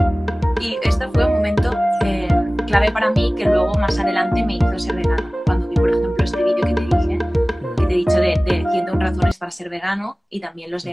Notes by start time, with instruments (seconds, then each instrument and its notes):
Already playing: downlifter
0.00 808-style bass D#2, synth stab G3 D#4 F4
0.28 cross-stick
0.42 soft synth lead A#4, kick
0.57 cross-stick
0.71 soft synth lead C5
0.85 808-style bass D2, synth stab G3 D#4 F4, soft synth lead D5, kick
1.14 808-style bass D#2, synth stab G3 D#4 F4, soft synth lead D#5, kick
1.57 808-style bass D#2, synth stab G3 D#4 F4, kick, cross-stick
1.72 soft synth lead F5, cross-stick
2.01 808-style bass A1, synth stab G3 D#4 F4, cross-stick
2.30 808-style bass A#1, synth stab A#3 D4 F4, soft synth lead F5, kick
2.59 cross-stick
2.73 soft synth lead A#4, kick
2.87 cross-stick
3.02 soft synth lead C5
3.16 808-style bass A1, synth stab A#3 D4 F4, soft synth lead D5, kick
3.45 808-style bass A#1, synth stab A#3 D4 F4, soft synth lead D#5
3.74 kick
3.88 808-style bass A#1, synth stab A#3 D4 F4, cross-stick
4.03 soft synth lead F5
4.31 808-style bass A1, synth stab A#3 D4 F4
4.60 808-style bass A#1, synth stab A#3 D4 F4, soft synth lead F5, kick
4.90 cross-stick
5.04 soft synth lead A#4, kick
5.18 cross-stick
5.33 soft synth lead C5
5.47 808-style bass A1, synth stab A#3 D4 F4, soft synth lead A#4, kick
5.76 808-style bass A#1, synth stab A#3 D4 F4, soft synth lead A#4, kick
6.19 808-style bass A#1, synth stab A#3 D4 F4, kick, cross-stick
6.33 soft synth lead D5, cross-stick
6.62 808-style bass D2, synth stab A#3 D4 F4, cross-stick
6.77 cross-stick
6.91 808-style bass D#2, synth stab G3 D#4 F4, soft synth lead F5, kick
7.20 cross-stick
7.35 soft synth lead A#4, kick
7.49 cross-stick
7.63 soft synth lead C5
7.78 808-style bass D2, synth stab G3 D#4 F4, soft synth lead D5, kick
8.06 808-style bass D#2, synth stab G3 D#4 F4, soft synth lead D#5
8.35 kick
8.50 808-style bass D#2, synth stab G3 D#4 F4, cross-stick
8.64 soft synth lead F5
8.93 808-style bass D2, synth stab G3 D#4 F4
9.22 808-style bass D#2, synth stab G3 D#4 F4, soft synth lead F5, kick